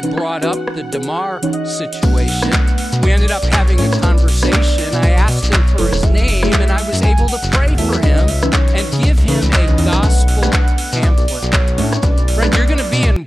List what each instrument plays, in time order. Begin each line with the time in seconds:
Already playing: string machine F#5 F#6
0.03 synth stab E3 C#4 D#4 B4, closed hi-hat
0.17 cross-stick
0.42 synth stab E3 C#4 D#4 B4, kalimba F#4, closed hi-hat
0.53 kalimba F#4, closed hi-hat
0.67 cross-stick
0.93 kalimba G#4, closed hi-hat
1.03 closed hi-hat
1.42 synth stab E3 C#4 D#4 C#5, closed hi-hat
1.53 soft synth lead D#5, closed hi-hat
1.93 closed hi-hat
2.02 analog synth bass B1, synth stab A3 C#4 D4 B4, soft synth lead F#5, kick, closed hi-hat, crash, ride, shekere
2.17 analog synth bass B1, closed hi-hat, shekere
2.28 open hi-hat, ride
2.42 synth stab A3 B3 D4 B4, cross-stick, snare, closed hi-hat, shekere
2.53 soft synth lead F#5, kick, snare, clap, closed hi-hat, ride, shekere
2.68 closed hi-hat, shekere
2.78 open hi-hat, ride
2.92 analog synth bass B2, snare, closed hi-hat, shekere
3.03 soft synth lead D5, kick, closed hi-hat, ride, shekere
3.17 analog synth bass B1, closed hi-hat, shekere
3.28 open hi-hat
3.42 analog synth bass B1, snare, closed hi-hat, shekere
3.53 soft synth lead C#5, kick, snare, clap, closed hi-hat, ride, shekere
3.68 closed hi-hat, ride, shekere
3.78 analog synth bass A2, synth stab A3 C#4 D4 C#5, open hi-hat, ride
3.92 cross-stick, closed hi-hat, shekere
4.02 analog synth bass B1, synth stab A3 C#4 D4 B4, soft synth lead D5, kick, closed hi-hat, ride, shekere
4.18 analog synth bass B1, closed hi-hat, shekere
4.28 open hi-hat, ride
4.42 synth stab A3 B3 D4 B4, soft synth lead D5, cross-stick, shekere
4.53 kick, snare, clap, closed hi-hat, ride, shekere
4.68 snare, closed hi-hat, shekere
4.78 snare, open hi-hat, ride
4.93 analog synth bass B2, closed hi-hat, shekere
5.03 kick, closed hi-hat, ride, shekere
5.17 analog synth bass B1, snare, closed hi-hat, shekere
5.28 analog synth bass B2, open hi-hat, ride
5.43 analog synth bass B1, snare, closed hi-hat, shekere
5.53 soft synth lead C#5, kick, snare, clap, closed hi-hat, ride, shekere
5.68 closed hi-hat, shekere
5.78 analog synth bass F#1, synth stab F#3 A3 E4 A4, open hi-hat, ride
5.93 analog synth bass E1, cross-stick, closed hi-hat, shekere
6.03 analog synth bass F#1, synth stab F#3 A3 E4 G#4, soft synth lead E5, kick, closed hi-hat, ride, shekere
6.17 analog synth bass F#1, closed hi-hat, shekere
6.28 open hi-hat, ride
6.42 synth stab F#3 A3 E4 G#4, cross-stick, snare, closed hi-hat, shekere
6.53 soft synth lead E5, kick, snare, clap, closed hi-hat, ride, shekere
6.68 closed hi-hat, shekere
6.78 open hi-hat, ride
6.93 analog synth bass F#2, snare, closed hi-hat, shekere
7.02 soft synth lead G#5, kick, closed hi-hat, ride, shekere
7.17 analog synth bass F#1, closed hi-hat, shekere
7.28 soft synth lead F#5, open hi-hat
7.43 analog synth bass F#1, snare, closed hi-hat, shekere
7.53 kick, snare, clap, closed hi-hat, ride, shekere
7.68 closed hi-hat, ride, shekere
7.78 analog synth bass E2, synth stab F#3 A3 E4 A4, soft synth lead E5, open hi-hat, ride
7.93 cross-stick, shekere
8.03 analog synth bass C#2, synth stab E3 C#4 D#4 B4, soft synth lead D#5, kick, closed hi-hat, ride, shekere
8.18 analog synth bass C#2, closed hi-hat, shekere
8.28 soft synth lead E5, open hi-hat, ride
8.42 synth stab E3 C#4 D#4 B4, cross-stick, closed hi-hat, shekere
8.53 soft synth lead C#5, kick, snare, clap, closed hi-hat, ride, shekere
8.68 snare, closed hi-hat, shekere
8.78 snare, open hi-hat, ride
8.92 analog synth bass C#3, closed hi-hat, shekere
9.03 kick, closed hi-hat, ride, shekere
9.17 analog synth bass C#2, snare, closed hi-hat, shekere
9.28 analog synth bass C#3, synth stab E3 C#4 D#4 B4, open hi-hat, ride
9.42 analog synth bass C#2, snare, closed hi-hat, shekere
9.53 soft synth lead D#5, kick, snare, clap, closed hi-hat, ride, shekere
9.67 synth stab E3 C#4 D#4 B4, closed hi-hat, shekere
9.78 analog synth bass E2, synth stab E3 C#4 D#4 D#5, open hi-hat, ride
9.92 analog synth bass B1, cross-stick, closed hi-hat, shekere
10.03 analog synth bass B1, synth stab A3 C#4 D4 B4, soft synth lead F#5, kick, closed hi-hat, ride, shekere
10.18 analog synth bass B1, closed hi-hat, shekere
10.28 open hi-hat, ride
10.42 synth stab A3 B3 D4 B4, cross-stick, snare, closed hi-hat, shekere
10.52 soft synth lead F#5, kick, snare, clap, closed hi-hat, ride, shekere
10.68 closed hi-hat, shekere
10.78 open hi-hat, ride
10.93 analog synth bass B2, snare, closed hi-hat, shekere
11.03 soft synth lead D5, kick, closed hi-hat, ride, shekere
11.18 analog synth bass B1, closed hi-hat, shekere
11.28 open hi-hat
11.43 analog synth bass B1, snare, closed hi-hat, shekere
11.53 soft synth lead C#5, kick, snare, clap, closed hi-hat, ride, shekere
11.67 closed hi-hat, ride, shekere
11.78 analog synth bass A2, synth stab A3 C#4 D4 C#5, open hi-hat, ride
11.93 cross-stick, closed hi-hat, shekere
12.03 analog synth bass B1, synth stab A3 C#4 D4 B4, soft synth lead D5, kick, closed hi-hat, ride, shekere
12.17 analog synth bass B1, closed hi-hat, shekere
12.28 open hi-hat, ride
12.42 synth stab A3 B3 D4 B4, soft synth lead D5, cross-stick, closed hi-hat, shekere
12.53 kick, snare, clap, closed hi-hat, ride, shekere
12.68 snare, closed hi-hat, shekere
12.78 snare, open hi-hat, ride
12.93 analog synth bass B2, closed hi-hat, shekere
13.03 kick, closed hi-hat, ride, shekere